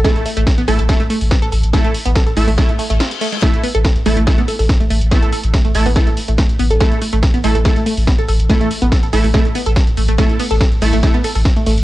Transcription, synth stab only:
X:1
M:4/4
L:1/8
Q:1/4=142
K:C
V:1 name="Synth stab"
[A,EA] z2 [A,EA] [A,EA] z3 | [A,EA] z2 [A,EA] [A,EA] z3 | [A,EA] z2 [A,EA] [A,EA] z3 | [A,EA] z2 [A,EA] [A,EA] z3 |
[A,EA] z2 [A,EA] [A,EA] z3 | [A,EA] z2 [A,EA] [A,EA] z3 | [A,EA] z2 [A,EA] [A,EA] z3 |]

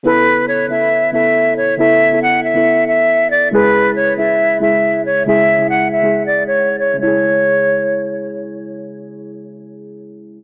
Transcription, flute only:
X:1
M:4/4
L:1/16
Q:1/4=138
K:C#m
V:1 name="Flute"
B4 c2 e4 e4 c2 | e4 f2 e4 e4 =d2 | B4 c2 e4 e4 c2 | e4 f2 e3 =d2 c3 c2 |
c12 z4 | z16 |]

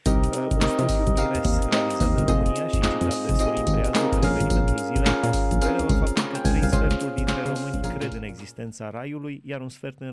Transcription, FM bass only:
X:1
M:4/4
L:1/16
Q:"Swing 16ths" 1/4=108
K:Bbdor
V:1 name="FM bass" clef=bass
C,,2 z C, C, C, z C,, z E,, E,, z3 E,, G,,, | F,,,2 z F,, F,, F,, z F,,, z A,,, A,,, z3 B,,, A,,, | B,,,2 z B,, B,, B,, z B,,, z D,, D,, z3 D,, C,, | D,,2 z D, D, D, z D,, B,,, B,, z B,, B,, B,,, z A,,, |]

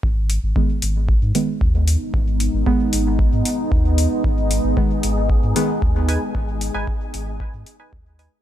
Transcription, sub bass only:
X:1
M:4/4
L:1/16
Q:1/4=114
K:G#m
V:1 name="Sub bass" clef=bass
G,,,3 G,,, z2 G,,,3 G,, z2 D,,3 z | G,,,3 G,,, z2 G,,,3 G,, z2 D,,3 z | G,,,3 G,,, z2 G,,,3 G,, z2 D,,3 z | G,,,3 G,,, z2 G,,,3 G,, z2 D,,3 z |]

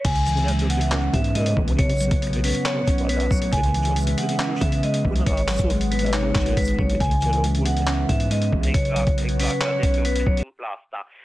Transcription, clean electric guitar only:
X:1
M:4/4
L:1/8
Q:1/4=138
K:C#m
V:1 name="Clean electric guitar" clef=bass
C, E, G, B, C B, G, E, | C, F, B, C c C B, F, | C, E, G, B, C B, G, E, | G,, F, G, B, D B, G, F, |
C, E, G, B, C B, G, E, | C, F, B, C c C B, F, |]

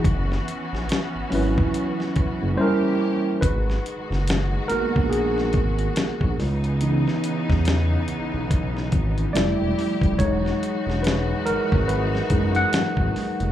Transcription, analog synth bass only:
X:1
M:4/4
L:1/16
Q:"Swing 16ths" 1/4=71
K:G#m
V:1 name="Analog synth bass" clef=bass
F,,,2 z A,,, z G,,, G,,,2 z2 F,,, F,,, z4 | G,,,2 z F,,,3 A,,, A,,,3 G,,,2 A,,, A,,, C,,2- | C,,2 z E,,3 B,,, B,,,3 G,,,2 =F,,, E,,, z D,,, | E,,,2 z E,,,3 G,,, G,,,3 F,,,2 G,,, G,,, z ^E,,, |]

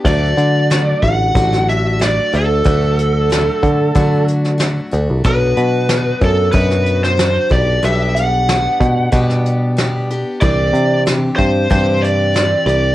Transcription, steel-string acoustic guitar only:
X:1
M:4/4
L:1/8
Q:1/4=93
K:Dmix
V:1 name="Steel-string acoustic guitar"
[D,F,A,DF]2 [F,A,DF]2 [D,F,A,DF]2 [F,A,DF] [A,DF] | [D,F,A,DF]2 [F,A,DF]2 [D,F,A,DF]2 [F,A,DF] [A,DF] | [B,,F,B,DF]2 [F,B,DF] [B,DF] [B,,F,B,DF]2 [F,DF] [B,DG] | [B,,G,B,DG]2 [G,B,DG]2 [B,,G,B,DG]2 [G,B,DG] [B,DG] |
[C,E,CDG]2 [E,CDG] [CDG] [C,E,CDG]2 [E,CDG] [CDG] |]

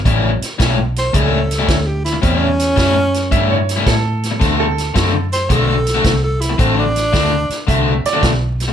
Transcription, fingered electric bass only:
X:1
M:4/4
L:1/8
Q:"Swing" 1/4=110
K:Amix
V:1 name="Fingered electric bass" clef=bass
A,,, z B,,,2 C,,2 D,,2 | E,,2 F,,2 G,,2 A,,2 | D,,2 F,,2 B,,,2 =C,,2 | A,,,2 D,, z =C,, z B,,,2 |]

